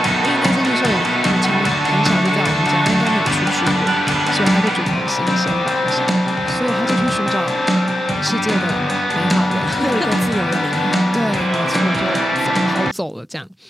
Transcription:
<<
  \new Staff \with { instrumentName = "Overdriven electric guitar" } { \time 4/4 \key g \major \tempo 4 = 148 <b, dis fis b dis' a'>8 <b, dis fis b dis' a'>8 <b, dis fis b dis' a'>8 <b, dis fis b dis' a'>8 <b, dis fis b dis' a'>8 <b, dis fis b dis' a'>8 <b, dis fis b dis' a'>8 <b, dis fis b dis' a'>8 | <d d' fis' a'>8 <d d' fis' a'>8 <d d' fis' a'>8 <d d' fis' a'>8 <d d' fis' a'>8 <d d' fis' a'>8 <d d' fis' a'>8 <d d' fis' a'>8 | <g b d' b'>8 <g b d' b'>8 <g b d' b'>8 <g b d' b'>8 <g b d' b'>8 <g b d' b'>8 <g b d' b'>8 <g b d' b'>8 | r1 |
r1 | r1 | r1 | <c e g c' e'>1 | }
  \new Staff \with { instrumentName = "Overdriven electric guitar" } { \time 4/4 \key g \major <b, dis a b fis'>8 <b, dis a b fis'>8 <b, dis a b fis'>8 <b, dis a b fis'>8 <b, dis a b fis'>8 <b, dis a b fis'>8 <b, dis a b fis'>8 <b, dis a b fis'>8 | <d a d' fis'>8 <d a d' fis'>8 <d a d' fis'>8 <d a d' fis'>8 <d a d' fis'>8 <d a d' fis'>8 <d a d' fis'>8 <d a d' fis'>8 | <g, d g b d' g'>8 <g, d g b d' g'>8 <g, d g b d' g'>8 <g, d g b d' g'>8 <g, d g b d' g'>8 <g, d g b d' g'>8 <g, d g b d' g'>8 <g, d g b d' g'>8 | c8 g8 c'8 g8 c'8 d'8 g8 c'8 |
c8 g8 c'8 g8 c'8 d'8 g8 c'8 | g8 g8 b8 g8 b8 d'8 g8 b8 | g8 g8 b8 g8 b8 d'8 g8 b8 | c8 e8 g8 e8 g8 d'8 e8 g8 | }
  \new Staff \with { instrumentName = "Fingered electric bass" } { \clef bass \time 4/4 \key g \major b,,8 b,8 b,,8 b,8 b,,8 b,8 b,,8 cis,8 | d,8 d8 d,8 d8 d,8 d8 d,8 a,,8 | g,,8 g,8 g,,8 g,8 g,,8 g,,8 a,,8 b,,8 | c,8 c16 c,16 c8 c,8 c16 r16 c,16 c16 c,8 c8 |
c,8 c16 c,16 c8 c,8 c16 r16 c,16 c16 c,8 c8 | g,,8 g,16 g,,16 g,8 g,,8 g,16 r16 g,,16 g,16 g,,8 g,8 | g,,8 g,16 g,,16 g,8 g,,8 g,16 r16 g,,16 g,16 e,8 d,8 | c,8 c16 c,16 c8 c,8 c16 r16 c,16 c16 c,8 c8 | }
  \new DrumStaff \with { instrumentName = "Drums" } \drummode { \time 4/4 <bd cymr>8 cymr8 <bd cymr sn>8 cymr8 <bd cymr>8 cymr8 <bd cymr sn>8 cymr8 | <bd cymr>8 cymr8 <bd cymr sn>8 cymr8 <bd cymr>16 sn16 cymr8 <bd cymr sn>8 cymr8 | <bd cymr>8 cymr8 <bd cymr sn>8 cymr8 <bd cymr>8 cymr8 <bd cymr sn>8 cymr8 | <hh bd>8 hh8 <hh sn>8 <hh bd>8 hh8 hh8 <hh sn>8 hh16 bd16 |
<hh bd>8 hh8 <hh sn>16 bd16 <hh bd>8 hh8 hh8 <hh sn>8 hh8 | <hh bd>8 hh8 <hh sn>8 <hh bd>8 hh8 hh8 <hh sn>8 hh16 bd16 | <hh bd>8 hh8 <hh sn>16 bd16 <hh bd>8 hh8 hh8 <hh sn>8 hh8 | <hh bd>8 hh8 <hh sn>8 <hh bd>16 sn16 hh8 hh8 <hh sn>8 hh16 bd16 | }
>>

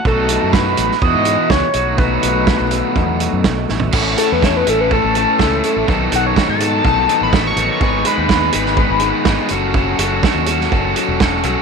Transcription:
<<
  \new Staff \with { instrumentName = "Analog synth lead" } { \time 4/4 \key b \mixolydian \tempo 4 = 124 a'4 b'4 dis''4 cis''4 | b'2. r4 | r8 a'16 b'16 cis''16 b'16 a'16 b'16 a'2 | r8 fis''16 cis''8 a''4. b''8 cis'''8 cis'''16~ |
cis'''8 b''2. r8 | r1 | }
  \new Staff \with { instrumentName = "Overdriven electric guitar" } { \time 4/4 \key b \mixolydian <b, fis a dis' fis'>2 <e, b, e b e' fis'>4. <b, fis a dis' fis'>8~ | <b, fis a dis' fis'>1 | <a cis' e' a'>8 <a cis' e' a'>8 <a cis' e' a'>8 <a cis' e' a'>8 <a cis' e' a'>8 <a cis' e' a'>8 <a cis' e' a'>8 <a cis' e' a'>8 | <b, dis fis b dis' a'>8 <b, dis fis b dis' a'>8 <b, dis fis b dis' a'>8 <b, dis fis b dis' a'>8 <b, dis fis b dis' a'>8 <b, dis fis b dis' a'>8 <b, dis fis b dis' a'>8 <b, dis fis b dis' a'>8 |
<gis, dis gis b dis' gis'>8 <gis, dis gis b dis' gis'>8 <gis, dis gis b dis' gis'>8 <gis, dis gis b dis' gis'>8 <gis, dis gis b dis' gis'>8 <gis, dis gis b dis' gis'>8 <gis, dis gis b dis' gis'>8 <fis cis' fis' a'>8 | <fis cis' fis' a'>8 <fis cis' fis' a'>8 <fis cis' fis' a'>8 <fis cis' fis' a'>8 <fis cis' fis' a'>8 <fis cis' fis' a'>8 <fis cis' fis' a'>8 <fis cis' fis' a'>8 | }
  \new Staff \with { instrumentName = "Overdriven electric guitar" } { \time 4/4 \key b \mixolydian <b, fis a dis' fis'>2 <e, b, e b e' fis'>4. <b, fis a dis' fis'>8~ | <b, fis a dis' fis'>1 | <a, a cis' e' a'>8 <a, a cis' e' a'>8 <a, a cis' e' a'>8 <a, a cis' e' a'>8 <a, a cis' e' a'>8 <a, a cis' e' a'>8 <a, a cis' e' a'>8 <a, a cis' e' a'>8 | <b, dis fis b dis' a'>8 <b, dis fis b dis' a'>8 <b, dis fis b dis' a'>8 <b, dis fis b dis' a'>8 <b, dis fis b dis' a'>8 <b, dis fis b dis' a'>8 <b, dis fis b dis' a'>8 <b, dis fis b dis' a'>8 |
<gis, dis gis b dis' b'>8 <gis, dis gis b dis' b'>8 <gis, dis gis b dis' b'>8 <gis, dis gis b dis' b'>8 <gis, dis gis b dis' b'>8 <gis, dis gis b dis' b'>8 <gis, dis gis b dis' b'>8 <fis cis' fis' a'>8 | <fis cis' fis' a'>8 <fis cis' fis' a'>8 <fis cis' fis' a'>8 <fis cis' fis' a'>8 <fis cis' fis' a'>8 <fis cis' fis' a'>8 <fis cis' fis' a'>8 <fis cis' fis' a'>8 | }
  \new Staff \with { instrumentName = "Fingered electric bass" } { \clef bass \time 4/4 \key b \mixolydian b,,8. fis,8. a,,16 r16 e,16 gis,8 r16 cis,16 r16 b,,8~ | b,,8 b,,8. b,,8 r16 e,8. fis,16 b,,8 a,,8 | a,,8 r16 e,8. a,,8. a,,8 r16 cis,8 r16 a,,16 | b,,8 b,,8 r16 gis,8. b,,8 r16 a,,8. a,,16 r16 |
gis,,8 r16 dis,8. gis,,8. gis,,8 r16 gis,,16 r16 fis,,8~ | fis,,8 fis,,8 r16 dis,8. fis,,8 r16 e,,8. b,,16 r16 | }
  \new DrumStaff \with { instrumentName = "Drums" } \drummode { \time 4/4 bd8 hh8 <bd sn>8 hh16 sn16 bd8 hh8 <bd sn>8 hh8 | bd8 hh8 <bd sn>8 hh8 bd8 hh8 <bd sn>8 sn16 tomfh16 | <cymc bd>8 hh8 <bd sn>8 hh8 bd8 hh8 <bd sn>8 hh8 | bd8 hh8 <bd sn>8 hh8 bd8 hh8 <bd sn>8 hh8 |
bd8 hh8 <bd sn>8 hh16 sn16 bd8 hh8 <bd sn>8 hh8 | bd8 hh8 <bd sn>8 hh16 sn16 bd8 hh8 <bd sn>8 hh8 | }
>>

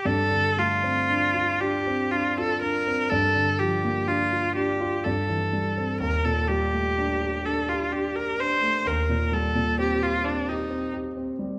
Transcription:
<<
  \new Staff \with { instrumentName = "Viola" } { \time 3/4 \key g \minor \tempo 4 = 62 a'8 f'4 g'8 f'16 a'16 bes'8 | a'8 g'8 f'8 g'8 a'4 | bes'16 a'16 g'4 a'16 f'16 g'16 bes'16 c''8 | bes'8 a'8 g'16 f'16 d'16 ees'8 r8. | }
  \new Staff \with { instrumentName = "Grand piano" } { \time 3/4 \key g \minor g,16 d16 a16 c'16 d'16 f'16 d'16 c'16 d'16 f'16 d'16 c'16 | g,16 d16 f16 bes16 d'16 f'16 d'16 f'16 g,16 e16 g16 c'16 | ees,16 bes,16 g16 a16 d'16 g'16 d'16 g'16 d'16 g'16 d'16 a16 | ees,16 bes,16 g16 bes,16 c'16 g'16 c'16 g'16 c'16 g'16 c'16 g16 | }
>>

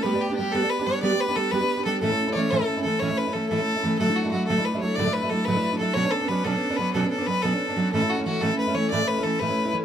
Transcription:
<<
  \new Staff \with { instrumentName = "Fiddle" } { \time 12/8 \key a \mixolydian \tempo 4. = 122 b'8 g'8 g'8 a'8 b'8 cis''8 d''8 b'8 a'8 b'4 a'8 | a'8.~ a'32 d''32 cis''8 a'4 a'8 cis''8 b'8 a'8 a'4. | a'8 fis'8 fis'8 a'8 b'8 cis''8 d''8 b'8 a'8 b'4 a'8 | cis''8 a'8 b'8 a'4 b'8 a'8 a'8 b'8 a'4. |
a'8 fis'8 fis'8 a'8 b'8 cis''8 d''8 b'8 a'8 b'4 r8 | }
  \new Staff \with { instrumentName = "Twelve-string acoustic guitar" } { \time 12/8 \key a \mixolydian <g b d' g'>16 <b d' g'>8 <b d' g'>16 <g b d' g'>8 <g b d' g'>16 <b d' g'>8 <b d' g'>16 <g b d' g'>8 <g b d' g'>16 <b d' g'>8 <b d' g'>16 <g b d' g'>8 <g b d' g'>16 <b d' g'>8 <b d' g'>16 <g b d' g'>8 | <a, e a cis' e'>16 <a cis' e'>8 <a cis' e'>16 <e a cis' e'>8 <a, e a cis' e'>16 <a cis' e'>8 <a cis' e'>16 <e a cis' e'>8 <a, e a cis' e'>16 <a cis' e'>8 <a cis' e'>16 <e a cis' e'>8 <a, e a cis' e'>16 <a cis' e'>8 <a cis' e'>16 <e a cis' e'>8 | <d, a, fis a d' e'>16 <fis a d' e'>8 <fis a d' e'>16 <fis a d' e'>8 <d, a, fis a d' e'>16 <fis a d' e'>8 <fis a d' e'>16 <fis a d' e'>8 <d, a, fis a d' e'>16 <fis a d' e'>8 <fis a d' e'>16 <fis a d' e'>8 <d, a, fis a d' e'>16 <fis a d' e'>8 <fis a d' e'>16 <fis a d' e'>8 | <b, fis b cis' d'>16 <b cis' d'>8 <b cis' d'>16 <fis b cis' d'>8 <b, fis b cis' d'>16 <b cis' d'>8 <b cis' d'>16 <fis b cis' d'>8 <b, fis b cis' d'>16 <b cis' d'>8 <b cis' d'>16 <fis b cis' d'>8 <b, fis b cis' d'>16 <b cis' d'>8 <b cis' d'>16 <fis b cis' d'>8 |
<a, e a cis' e'>16 <a cis' e'>8 <a cis' e'>16 <e a cis' e'>8 <a, e a cis' e'>16 <a cis' e'>8 <a cis' e'>16 <e a cis' e'>8 <a, e a cis' e'>16 <a cis' e'>8 <a cis' e'>16 <e a cis' e'>8 <a, e a cis' e'>16 <a cis' e'>8 <a cis' e'>16 <e a cis' e'>8 | }
>>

